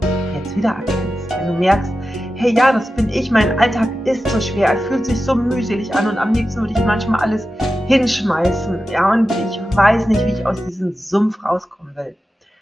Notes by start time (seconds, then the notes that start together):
0.02 F#1 F#3 A#4 D#5, kick, crash
0.45 C#4, closed hi-hat
0.81 B4
0.87 F#1 F#3 A#4 C#5, snare, closed hi-hat
1.29 D#5 F#5, closed hi-hat
1.71 F#1 C#4, kick, closed hi-hat
2.14 F#3, closed hi-hat
2.56 C#4 C#5 F5, snare, closed hi-hat
2.98 F#1, kick, closed hi-hat
3.40 F#1 C#3 A#4 D#5, kick, closed hi-hat
3.83 C#4, closed hi-hat
4.25 F#1 F#3 A#4 C#5, snare, closed hi-hat
4.66 F#4 A#4, closed hi-hat
5.09 F#1 C#4, kick, closed hi-hat
5.51 F#3, closed hi-hat
5.93 C#4 C#5 F#5, snare, closed hi-hat
6.34 F#1, kick, closed hi-hat
6.75 F#1 F#3 A#4 F5, kick, closed hi-hat
7.19 D#4, closed hi-hat
7.60 F#1 F#4 D#5 F#5, snare, closed hi-hat
8.03 closed hi-hat
8.44 F#1 D#4 A#4 F5, kick, closed hi-hat
8.87 F#4, closed hi-hat
9.29 F#3 A#4 F5, snare, closed hi-hat
9.71 A#1, kick, closed hi-hat
10.14 B1 B3 B4 D#5, kick, closed hi-hat
10.57 F#4, closed hi-hat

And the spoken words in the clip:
jetzt wieder erkennst, wenn du merkst, hey, ja, das bin ich, mein Alltag ist so schwer, er fühlt sich so mühselig an und am liebsten würde ich manchmal alles hinschmeißen, ja, und ich weiß nicht, wie ich aus diesem Sumpf rauskommen will.